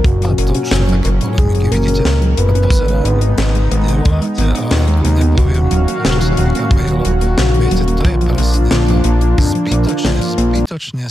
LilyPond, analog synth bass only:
\new Staff \with { instrumentName = "Analog synth bass" } { \clef bass \time 4/4 \key ees \minor \tempo 4 = 90 ges,,8 ges,,8 ges,,8 ges,,8 ges,,8 ges,,8 des,8 ges,,8 | aes,,8 aes,,8 aes,,8 aes,,8 ees,8 aes,,8 ees,8 ees,8 | ees,,8 ees,,8 ees,,8 ees,,8 ees,,8 ees,,8 bes,,8 ees,,8 | bes,,8 bes,,8 bes,,8 bes,,8 f,8 bes,,8 bes,,8 bes,,8 | }